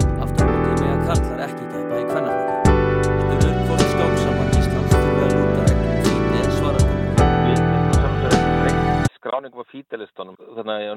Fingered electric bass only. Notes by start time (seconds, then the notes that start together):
0.01 F#1
0.39 E1
2.66 G1
3.41 B1
3.79 F#1
4.53 F#1
4.92 G1
5.67 A1
6.43 F#1
6.79 F#1
7.18 E1
7.94 G1
8.32 E1